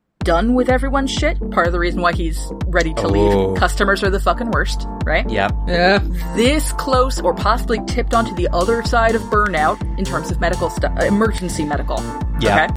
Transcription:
0.20 A#3 C4 D4 F4 A4, kick
0.34 muted clean electric guitar stroke
0.45 A#3 D4 A4
0.58 A#3 C4 D4 F4 A4
0.69 kick
0.82 A#3 D4 A4
0.93 G2 A#3 F4 A4
1.17 kick
1.41 G2 G3 A#3 D4 F4 A4
1.65 kick
1.89 G3 A#3 D4 F4 A4
2.13 G3 C4 D4 E4 A#4, kick
2.26 muted clean electric guitar stroke
2.36 C4 E4 A#4
2.50 G3 C4 D4 E4 A#4
2.61 kick
2.74 C4 E4 C5
2.85 E4 F4 A4
3.09 kick
3.33 G3 C4 E4 F4 A4
3.57 kick
3.81 G3 C4 E4 F4 A4 E5
4.05 A#3 C4 D4 F4 A4, kick
4.18 muted clean electric guitar stroke
4.29 A#3 D4 A#4
4.42 A#3 C4 D4 F4 A4
4.53 kick
4.66 A#3 D4 A4
4.77 G2 A#3 F4 A4
5.01 kick
5.25 G2 G3 A#3 D4 F4 A4
5.49 kick
5.73 G3 A#3 D4 F4 A4
5.97 G3 C4 D4 E4 A#4, kick
6.10 muted clean electric guitar stroke
6.21 C4 E4 A#4
6.34 G3 C4 D4 E4 A#4
6.45 kick
6.58 C4 E4 A#4
6.69 E4 F4 A4
6.93 kick
7.17 G3 C4 E4 F4 G4 A4
7.30 F3 G3 C4 A4 E5
7.41 kick
7.77 G3 C4 E4 F4 G4
7.88 A#1 A#3 C4 D4 F4 A4 A5, kick
8.02 muted clean electric guitar stroke
8.12 A#2 A#3 D4 A4, open hi-hat
8.26 A#3 C4 D4 F4 A4
8.37 A#1, kick
8.50 A#3 D4 A4
8.61 G2 A#3 F4 A4, open hi-hat
8.85 G1, kick
9.09 G2 G3 A#3 D4 F4 A4 A#4, open hi-hat
9.23 muted fingered electric bass stroke
9.33 G1, kick
9.46 finger snap
9.57 G2 G3 A#3 D4 F4 A4, open hi-hat
9.81 C2 G3 C4 D4 E4 A#4, kick
9.94 muted clean electric guitar stroke
10.05 C3 C4 E4 A#4, open hi-hat
10.18 G3 C4 D4 E4 A#4, muted fingered electric bass stroke
10.29 C2, kick
10.42 C4 E4 A#4
10.53 F1 E4 F4 A4, open hi-hat
10.77 F2, kick
11.01 F1 G3 C4 E4 F4 A4, open hi-hat
11.14 muted fingered electric bass stroke
11.25 F2, kick
11.38 finger snap
11.48 F1 G3 C4 E4 F4 A4, open hi-hat
11.73 A#1 A#3 C4 D4 F4 A4, kick
11.86 muted clean electric guitar stroke
11.97 A#2 A#3 D4 A4, open hi-hat
12.09 A#3 C4 D4 F4 A4
12.21 A#1, kick
12.34 A#3 D4 A4
12.45 G2 A#3 F4 A4, open hi-hat
12.69 G1, kick

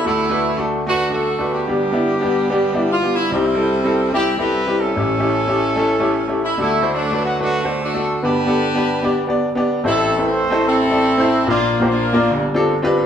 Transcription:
0.04 D2 D3 A3 D4 E4 F#4 A4
0.29 A3 D4 F#4 B4
0.57 A3 D4 F#4 A4
0.86 A3 D4 F#4 B4
1.10 A3 D4 F#4 A4
1.39 A3 D4 F#4 B4
1.52 B3 D4 G4
1.67 G1 G2 G3 B3 D4 G4
1.91 G3 B3 D4 E4
2.21 G3 B3 D4 G4
2.50 G3 B3 D4 G4
2.73 G3 B3 D4 E4
2.92 F4
3.02 G3 B3 D4 G4
3.15 E4
3.30 C2 C3 G3 C4 E4 G4
3.55 G3 C4 E4 A4
3.84 G3 C4 E4 A4
4.12 G3 C4 E4 G4
4.37 G3 C4 E4 G4 A4 B4
4.66 G3 C4 E4 G4
4.79 C#4 E4 A4
4.96 A1 A2 A3 C#4 E4 G4
5.18 A3 C#4 E4 G4
5.47 A3 C#4 E4 G4
5.76 A3 C#4 E4 A4
6.00 A3 C#4 E4 G4
6.28 A3 C#4 E4 G4
6.44 E4
6.58 D2 D3 A3 D4 E4 F#4 A4
6.81 A3 D4 F#4 C5
6.93 F#3 A3 D4
7.11 A3 D4 F#4 B4
7.25 F#4
7.40 A3 D4 F#4 B4
7.63 A3 D4 F#4 C5
7.82 D4 F#4 A4
7.93 A3 D4 F#4 A4
8.23 G1 G2 B3 D4 G4 B4
8.46 B3 D4 G4 A4
8.74 B3 D4 G4 B4
9.03 B3 D4 G4 D5
9.27 B3 D4 G4 D5
9.55 B3 D4 G4 D5
9.84 A1 A2 A3 C4 E4 A4 C5
9.88 A4
10.17 A3 C4 E4 A4 B4
10.27 E4 A4 C5
10.50 A3 C4 E4 A4 C5
10.68 C4 E4 A4
10.90 A3 C4 E4 A4 D5
11.18 A3 C4 E4 A4 C5
11.47 A#1 A#2 A#3 D4 F4 A#4 D5
11.80 A#3 D4 F4 G4 A#4 C5
11.89 A#3 D4 F4
12.13 A#3 D4 F4 A#4 D5
12.31 G1 G2
12.54 C4 D4 F4 G4 A4
12.82 C4 D4 F4 G4 B4

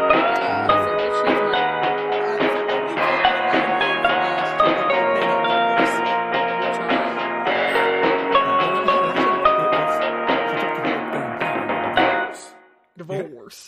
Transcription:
Already playing: F#1 F#2 C#3 F#3 A#4
0.10 F#1 F#2 C#3 F#3 F5, kick, clap, closed hi-hat
0.15 snare
0.28 closed hi-hat
0.40 F#1 F#2 C#3 F#3, closed hi-hat
0.68 G#1 G#2 D#3 G#3 B4 D#5, kick, closed hi-hat
0.97 G#1, closed hi-hat
1.26 G#1 G#2 D#3 G#3, kick, snare, clap, closed hi-hat
1.54 D#2 G#2 D#3 G#3 F#5, closed hi-hat
1.82 G#1 G#2 D#3 G#3, kick, clap, closed hi-hat
1.98 closed hi-hat
2.11 G#1, closed hi-hat
2.38 G#1 G#2 D#3 G#3, kick, snare, clap, closed hi-hat
2.55 closed hi-hat
2.68 F1 G#2 D#3 G#3, closed hi-hat
2.94 D#1 D#2 A#2 D#3 C#5, kick, crash
3.24 D#1 F#5, closed hi-hat
3.52 D#1 D#2 A#2 D#3, kick, snare, clap, closed hi-hat
3.67 closed hi-hat
3.80 D#1 D#2 A#2 D#3 G#5, closed hi-hat
4.05 F#5
4.09 D#1 D#2 A#2 D#3, kick, closed hi-hat
4.24 closed hi-hat
4.37 D#1, closed hi-hat
4.60 D#5
4.64 E1 D#2 A#2 D#3, kick, snare, clap, closed hi-hat
4.80 closed hi-hat
4.90 F1 A#2 F3 A#3 A#4 C#5
4.94 closed hi-hat
5.20 F1 A#2 F3 A#3, kick, closed hi-hat
5.44 F5
5.49 F1, closed hi-hat
5.76 F1 A#2 F3 A#3, kick, snare, clap, closed hi-hat
6.04 B1 A#2 F3 A#3, closed hi-hat
6.32 F1 A#2 F3 A#3 A#4, kick, closed hi-hat
6.48 closed hi-hat
6.62 F1, closed hi-hat
6.89 F1 A#2 F3 A#3 G#4, kick, snare, clap, closed hi-hat
7.05 closed hi-hat
7.16 F1 A#2 F3 A#3, closed hi-hat
7.45 F#1 F#2 C#3 F#3 F#4, kick, crash
7.74 F#1 A#4, closed hi-hat
8.02 F#1 F#2 C#3 F#3, kick, snare, clap, closed hi-hat
8.18 closed hi-hat
8.30 F#1 F#2 C#3 F#3, closed hi-hat
8.35 C#5
8.58 F#1 F#2 C#3 F#3, kick, closed hi-hat
8.75 closed hi-hat
8.87 F#1 C#5, closed hi-hat
9.14 F#1 F#2 C#3 F#3, kick, snare, clap, closed hi-hat
9.31 closed hi-hat
9.43 F1 F#2 C#3 F#3 D#5, closed hi-hat
9.72 D#1 D#2 A#2 D#3 A#4, kick, closed hi-hat
9.99 D#1, closed hi-hat
10.27 D#1 D#2 A#2 D#3, kick, snare, clap, closed hi-hat
10.55 A#1 D#2 A#2 D#3, closed hi-hat
10.84 D#1 D#2 A#2 D#3 F#4, kick, snare, clap
11.11 D#1, high tom
11.40 D#1 D#2 A#2 D#3, kick, clap, mid tom
11.55 mid tom
11.68 D#1 D#2 A#2 D#3, floor tom
11.84 floor tom
11.96 D#1 D#2 A#2 D#3 F#3 A#3 D#4 F#4 F#5, snare, clap, crash

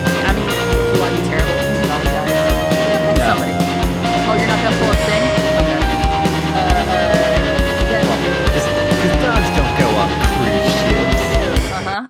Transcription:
Already playing: F2 C5
0.05 F2 C3 F3, snare, closed hi-hat
0.27 C2 F2 C3, kick, closed hi-hat
0.49 A#1 A#2 F3 A#3 A#4, closed hi-hat
0.72 A#1 A#2 F3, kick, closed hi-hat
0.94 A#2 F3 A#3, snare, closed hi-hat
1.06 snare
1.17 A#2 F3, closed hi-hat
1.38 C#2 C#3 G#3 C#4 C#5, kick, closed hi-hat
1.61 C#3 G#3, closed hi-hat
1.73 snare
1.83 C#3 G#3 C#4, snare, closed hi-hat
2.06 C#3 G#3, kick, closed hi-hat
2.27 D#2 D#3 A#3 D#4 D#5, closed hi-hat
2.49 D#2 D#3 A#3 D#5, kick, closed hi-hat
2.70 D#3 A#3 D#4, snare, closed hi-hat
2.93 D#3 A#3, closed hi-hat
3.16 F2 C3 F3 F5, kick, closed hi-hat
3.38 F2 C3, closed hi-hat
3.60 F2 C3 F3, snare, closed hi-hat
3.83 F2 C3, kick, closed hi-hat
4.04 A#1 A#2 F3 A#3 F5, snare
4.16 snare
4.26 A#1 A#2 F3
4.38 snare
4.48 A#2 F3 A#3, snare
4.70 A#2 F3 C#5, snare
4.82 snare
4.92 D#2 D#3 A#3 D#4 D#5, kick, crash
5.15 C2
5.37 D#3 A#3 D#4, snare, open hi-hat
5.59 D#3 A#3 D#4, kick, snare
5.81 A#1 D#3 A#3 D#4 G5, kick, open hi-hat
6.04 D#2, kick
6.24 D#3 A#3 D#4, snare, open hi-hat
6.48 D#3 A#3 D#4
6.70 C#2 C#3 G#3 C#4 F5, kick, open hi-hat
6.94 D#5
7.14 C#3 G#3 C#4, snare, open hi-hat
7.35 C#2 C#3 G#3 C#4 C#5, kick
7.57 F2 C#3 G#3 C#4, kick, open hi-hat
7.81 C#2, kick
8.02 C#3 G#3 C#4, snare, open hi-hat
8.24 C#3 G#3 C#4 C5
8.46 D2 A#2 F3 A#3 D5, kick, open hi-hat
8.69 G1
8.91 A#2 F3 A#3, snare, open hi-hat
9.13 A#2 D3 F3 A#3, kick
9.35 F2 A#2 F3 A#3 G#5, kick, open hi-hat
9.58 D2, kick
9.79 A#2 F3 A#3, snare, open hi-hat
9.92 snare
10.01 A#2 F3 A#3
10.22 C2 C3 G3 C4 G5, kick, open hi-hat
10.47 D#5
10.67 C3 G3 C4, snare, open hi-hat
10.89 C2 C3 G3 C4 E5, kick, snare
11.11 E2 C3 G3 C4, kick, open hi-hat
11.34 C2, kick
11.56 kick, crash

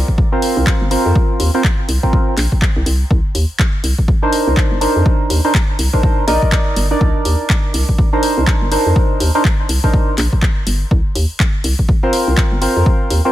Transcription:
Already playing: C4 F4 A#4 D5
0.08 kick
0.18 kick
0.32 C4 F4 A#4 C5
0.42 open hi-hat
0.57 C2
0.67 kick, clap
0.81 G1
0.91 C4 F4 A#4 C5, open hi-hat
1.06 F2
1.16 kick
1.40 D#2, open hi-hat
1.54 C4 F4 A#4 C5
1.64 kick, clap
1.89 C2, open hi-hat
2.03 C4 F4 A#4 C5, kick
2.13 kick
2.37 A#1, clap, open hi-hat
2.52 kick
2.62 kick, clap
2.76 C2
2.86 C2, open hi-hat
3.11 C2, kick
3.35 D#2, open hi-hat
3.59 kick, clap
3.84 C2, open hi-hat
3.98 kick
4.08 kick
4.22 D4 D#4 A#4 C5
4.33 open hi-hat
4.47 C2
4.57 kick, clap
4.72 G1
4.81 D4 D#4 A#4 C5, open hi-hat
4.96 F2
5.06 kick
5.30 D#2, open hi-hat
5.45 D4 D#4 A#4 C5
5.55 kick, clap
5.79 C2, open hi-hat
5.93 D4 D#4 A#4 C5, kick
6.03 kick
6.27 A#1 D#4 A#4 D5 D#5, open hi-hat
6.42 kick
6.52 kick, clap
6.76 G1, open hi-hat
6.91 D4 D#4 A#4 D5
7.01 C2, kick
7.25 D#2, open hi-hat
7.50 kick, clap
7.74 C2, open hi-hat
7.89 kick
7.99 kick
8.13 D4 D#4 A#4 C5
8.23 open hi-hat
8.38 C2
8.47 kick, clap
8.62 G1
8.71 D4 D#4 A#4 C5, open hi-hat
8.86 F2
8.96 kick
9.20 D#2, open hi-hat
9.35 D4 D#4 A#4 C5
9.45 kick, clap
9.69 C2, open hi-hat
9.84 D4 D#4 A#4 C5, kick
9.94 kick
10.18 A#1, clap, open hi-hat
10.33 kick
10.42 kick, clap
10.67 G1, open hi-hat
10.91 C2, kick
11.15 D#2, open hi-hat
11.40 kick, clap
11.64 C2, open hi-hat
11.79 kick
11.89 kick
12.03 C4 F4 A#4 C5
12.13 open hi-hat
12.28 C2
12.37 kick, clap
12.52 G1
12.61 C4 F4 A#4 C5, open hi-hat
12.76 F2
12.86 kick
13.10 D#2, open hi-hat
13.25 C4 F4 A#4 C5

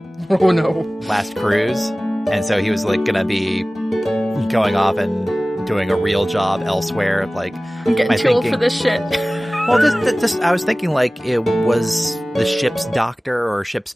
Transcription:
Already playing: E3 E4
0.04 B3
0.22 E4
0.40 A2 E4 A4
0.72 A3 C#4
1.05 A3 C#4
1.36 A3 C#4 G#4 B4
1.51 B4 D5
1.68 A3 C#4 A4 C#5
1.98 A3 C#4
2.27 A2 A4 D5
2.58 A3 D4
2.87 A3 D4 F#4
3.16 A3 D4
3.46 A3 D4
3.75 A3 D4
3.92 F#4 A4
4.05 A2 A4 C#5
4.35 A3 E4
4.64 A3 E4 G#4 B4
4.96 A3 E4
5.27 D3 F#4 A4
5.57 F#3 D4
5.90 E2 E4 A4
6.23 E3 B3
6.56 E3 B3 E4 G#4
6.89 E3 B3
7.21 E3 B3
7.53 E3 B3
7.86 A2 E4 A4
8.19 E3 C#4
8.49 E3 C#4
8.80 E3 C#4 G#4 B4
8.97 B4 D5
9.11 E3 C#4 A4 C#5
9.42 E3 C#4
9.70 A2 A4 D5
9.86 G#4 B4
10.01 D3 D4 F#4 A4
10.17 E4 G#4
10.31 D3 D4 F#4
10.62 D3 D4
10.90 D3 D4
11.19 D3 D4
11.46 A2 E4 A4
11.75 E3 C#4
12.04 D3
12.35 F#3 D4 A4 C#5
12.68 E3 B4
12.75 C#5
12.84 B4
12.93 C#5

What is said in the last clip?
oh no. last cruise, and so he was like gonna be going off and doing a real job elsewhere. Like, I'm getting my too old for this shit. well, this, this, this, I was thinking like it was the ship's doctor or ship's